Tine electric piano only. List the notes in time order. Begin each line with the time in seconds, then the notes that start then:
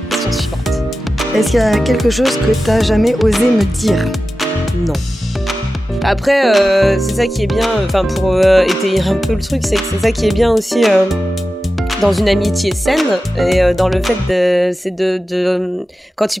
0.12 A#3 D4 F4 A4 D5
0.66 C4 D#4 G4 A#4 D#5
1.19 C4 D#4 G4 A#4 D5
1.73 C4 D#4 G4 A#4 D#5
2.27 C4 D#4 G4 A#4 D5
2.80 C4 D#4 F4 A4 D#5
3.34 C4 D#4 F4 A4 D#5
3.87 C4 D#4 F4 A4 D#5
4.41 C4 D#4 F4 A4 D#5
5.35 A#3 F4 G4 D5
5.89 A#3 F4 G4 D5
6.43 A#3 F4 G4 D5
6.82 A#3 D#4 G4 C5
7.50 A#3 D#4 G4 C5
8.03 A#3 D#4 G4 C5
8.57 A#3 D#4 G4 C5
9.11 A#3 D#4 G4 D5
9.64 A#3 D#4 G4 D5
10.18 A#3 D#4 G4 D5
10.71 A#3 D#4 G4 D5
11.11 C4 F4 A4 D5
11.78 C4 F4 A4 F5
12.32 C4 F4 A4 D5
12.85 C4 F4 A4 D5
13.39 C4 F4 A4 F5
13.93 A#3 F4 G4 D5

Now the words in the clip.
Question suivante. Est-ce qu'il y a quelque chose que t'as jamais osé me dire? Non. Après, euh, c'est ça qui est bien, enfin pour euh, étayer un peu le truc, c'est que c'est ça qui est bien aussi euh, dans une amitié saine et euh, dans le fait de, c'est de, de, quand il